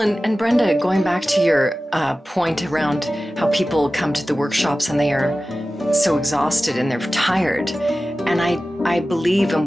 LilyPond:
<<
  \new Staff \with { instrumentName = "Oud" } { \time 2/4 \tempo 4 = 100 c'8. d'8. ees'8 | d'4. r8 | c'8. d'16 ees'8 d'16 c'16 | a4 r4 |
d'8 fis'8 ees'8 d'8 | c'8 bes8 c'8. r16 | c'8. d'16 ees'8 g'16 ees'16 | g'4 r4 | }
  \new Staff \with { instrumentName = "Upright piano" } { \time 2/4 << { <fis a d''>2~ | <fis a d''>2 | r8 <fis a d'>16 r8. <fis a d'>16 r16 | r8 <fis a d'>16 r8. <fis a d'>16 r16 |
r8 <fis a d'>16 r8. <fis a d'>16 r16 | r8 <fis a d'>16 r8. <fis a d'>16 r16 | r8 <g bes ees'>16 r8. <g bes c'>16 r16 | r8 <g bes ees'>16 r8. <g bes d'>16 r16 | } \\ { r2 | r2 | d,4 a,4 | d,4 a,4 |
d,4 a,4 | d,4 a,4 | ees,4 bes,4 | ees,4 bes,4 | } >> }
>>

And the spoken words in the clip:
and, and Brenda, going back to your uh, point around how people come to the workshops and they are so exhausted and they're tired, and I I believe and